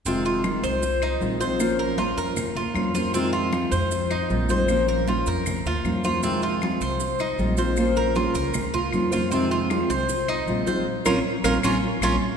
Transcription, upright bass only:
X:1
M:4/4
L:1/8
Q:1/4=156
K:Fm
V:1 name="Upright bass" clef=bass
F,,,3 C,,3 B,,,2- | B,,,3 F,,2 E,, F,,2- | F,,3 F,,3 B,,,2- | B,,,3 F,,2 E,, F,,2- |
F,,3 C,,3 B,,,2- | B,,,3 D,,3 F,,2- | F,,3 C,,3 B,,,2 | z B,,, z B,,, B,,, z B,,, z |]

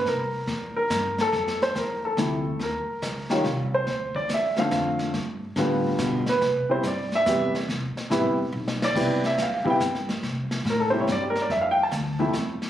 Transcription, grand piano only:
X:1
M:3/4
L:1/16
Q:"Swing" 1/4=142
K:C
V:1 name="Grand piano"
_B6 B4 A2- | A2 c2 _B2 A6 | _B6 z4 c2- | c2 d2 e2 f4 z2 |
z8 z2 B2- | B2 c2 d2 e4 z2 | z8 z2 d2- | d2 e2 f2 g4 z2 |
z4 _B A c _d =d G B d | e f g a4 z4 z |]
V:2 name="Grand piano"
z12 | z8 [C,F,A,E]2 z2 | z6 [_E,G,_DF]2 z4 | z6 [D,A,CF]6 |
z4 [D,G,B,F]6 z2 | z2 [C,G,B,E]2 z4 [C,G,B,G]2 z2 | z4 [C,G,B,E]2 z6 | [C,G,B,E]2 z4 [C,G,B,E]2 z4 |
z6 [C,G,_B,E]2 z4 | z6 [C,F,A,E]2 z4 |]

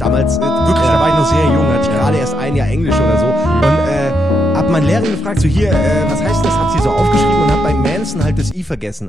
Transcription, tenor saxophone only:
X:1
M:4/4
L:1/16
Q:"Swing 16ths" 1/4=85
K:C#m
V:1 name="Tenor saxophone"
z2 E6 C3 B,3 z2 | D3 ^E D2 C8 z2 | D3 E E2 G8 z2 |]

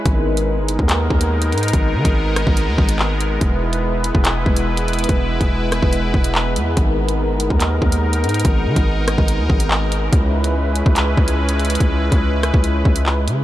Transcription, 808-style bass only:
X:1
M:4/4
L:1/16
Q:1/4=143
K:G#m
V:1 name="808-style bass" clef=bass
G,,,4- G,,, =G,,,2 D,,3 D,,4 ^G,,2 | G,,,2 D, G,,,4 G,,,2 D,, G,,,6 | E,,,6- E,,, E,,,3 E,,,6 | E,,,3 E,,,4 E,,,3 E,,,4 E,,2 |
G,,,4- G,,, =G,,,2 D,,3 D,,4 ^G,,2 | G,,,2 D, G,,,4 G,,,2 D,, G,,,6 | C,,6- C,, C,,3 C,,6 | C,,3 C,,4 C,,3 C,,4 C,2 |]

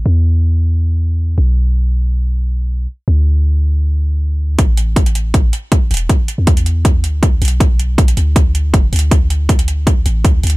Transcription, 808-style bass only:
X:1
M:4/4
L:1/16
Q:1/4=159
K:Dlyd
V:1 name="808-style bass" clef=bass
E,,12- E,,2 B,,,2- | B,,,12- B,,,2 z2 | D,,16 | A,,,8 A,,,2 z4 E,,,2 |
z3 E,,6- E,, D,,4 B,,,2- | B,,,6 D,,6 F,,,2 D,,2- | D,,8- D,,2 A,,,2 D,,2 D,,2 |]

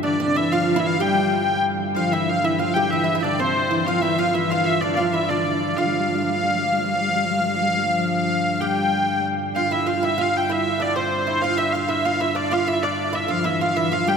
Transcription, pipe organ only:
X:1
M:6/8
L:1/8
Q:3/8=127
K:Ddor
V:1 name="Pipe organ" clef=bass
[G,,D,]6- | [G,,D,]6 | [G,,D,]6- | [G,,D,]6- |
[G,,D,]6- | [G,,D,]6 | [G,,D,]6- | [G,,D,]6- |
[G,,D,]6- | [G,,D,]6 | [G,,D,]6- | [G,,D,]6- |
[G,,D,]6- | [G,,D,]6 | [G,,D,]6 |]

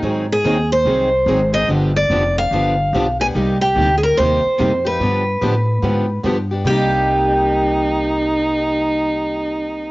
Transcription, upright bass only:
X:1
M:4/4
L:1/8
Q:"Swing" 1/4=145
K:Cm
V:1 name="Upright bass" clef=bass
A,,2 E,,2 C,,2 A,,,2 | G,,,2 F,,,2 G,,,2 =B,,,2 | C,,2 D,,2 E,, z F,,2 | G,,2 =A,,2 _A,,2 G,,2 |
C,,8- | C,,8 |]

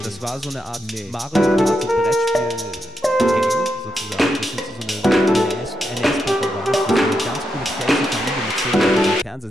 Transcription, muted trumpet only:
X:1
M:4/4
L:1/16
Q:"Swing 16ths" 1/4=130
K:Em
V:1 name="Muted trumpet"
z8 z3 B2 A A z | _B6 z4 c6 | z8 z3 B2 A A z | z6 G G z G G G G z3 |
z8 z3 B2 A A z |]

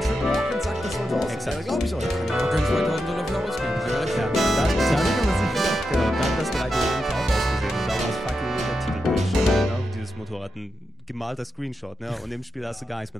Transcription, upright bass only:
X:1
M:4/4
L:1/8
Q:"Swing" 1/4=204
K:G
V:1 name="Upright bass" clef=bass
C,,2 D,,2 E,,2 B,,2 | A,,2 G,,2 D,,2 ^E,,2 | G,,2 F,,2 D,, z B,,, z | B,,,2 A,,,2 E,,,2 ^G,,,2 |
C,,2 G,, z F,, z E,,2 | D,,2 B,,, z A,,,2 D,,2 | B,,,2 C,,2 B,,,2 A,,, z | D,,2 C,,2 E,,2 F,,2 |
G,,, z6 z |]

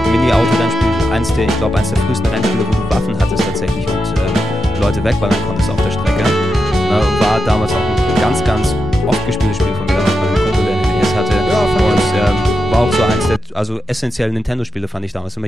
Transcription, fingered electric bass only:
X:1
M:4/4
L:1/16
Q:"Swing" 1/4=126
K:A
V:1 name="Fingered electric bass" clef=bass
E,,2 A,,2 E,2 E,,2 C,,2 C,,4 =G,,2 | F,,2 A,,2 F,2 A,,,2 F,2 A,,,2 F,,, z B,,, ^A,,, | A,,,2 A,,,2 A,,2 E,,2 C,,2 A,,,4 =G,,,2 | F,,,2 A,,,2 F,,2 C,,2 F,,2 C,,2 A,,, z F,,, =F,,, |
E,,,2 E,,,2 E,,2 E,,2 C,,2 A,,,4 =G,,,2 | F,,,2 G,,,2 F,,2 A,,,2 F,,2 A,,,2 F,,, z G,,, =G,,, | F,,,2 F,,,2 F,,2 A,,,2 F,,,2 E,,,4 =F,,,2 |]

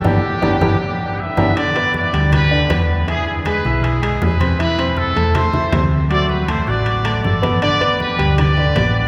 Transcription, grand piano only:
X:1
M:4/4
L:1/8
Q:1/4=158
K:G
V:1 name="Grand piano"
[B,DG] z [B,DG] [B,DG] z3 [B,DG] | [D,Dd] [B,Bb]2 [G,Gg]2 [D,Dd] [B,Bb]2 | [E,Ee]2 [^G,^G^g] [Eee']2 [G,Gg]2 [Ccc'] | [E,Ee] [Ccc']2 [A,Aa]2 [E,Ee] [Ccc']2 |
[F,Ff]2 [A,Aa] [Fff']2 [A,Aa]2 [B,Bb] | [D,Dd] [B,Bb]2 [G,Gg]2 [D,Dd] [B,Bb]2 |]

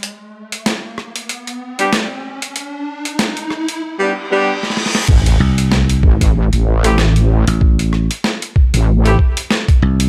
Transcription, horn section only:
X:1
M:4/4
L:1/16
Q:"Swing 16ths" 1/4=95
K:Am
V:1 name="Horn section"
z8 z3 [G,B,DG] z4 | z8 z [G,B,DG] z [G,B,DG] z4 | z8 z3 [A,CEG] z4 | z8 z [A,CEG] z6 |]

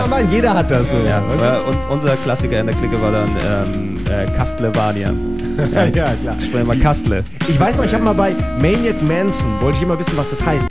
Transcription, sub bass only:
X:1
M:4/4
L:1/16
Q:"Swing 16ths" 1/4=90
K:Db
V:1 name="Sub bass" clef=bass
D,,3 B,,,4 C,, z8 | F,,,3 F,,,4 A,,, z6 E,,,2- | E,,,3 B,,,4 G,,, z6 A,,,2- | A,,,2 z E,,,4 E,,, z4 G,,, z B,,, C,, |]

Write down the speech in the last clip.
man machen? Jeder hat das so. Ja, weil- und unser Klassiker in der Clique war dann ähm, äh, Castlevania. du? ja, klar. Sprechen wir Die- Kastle. Ich weiß noch, ich habe mal bei Maniac Manson, wollte ich immer wissen, was das heißt.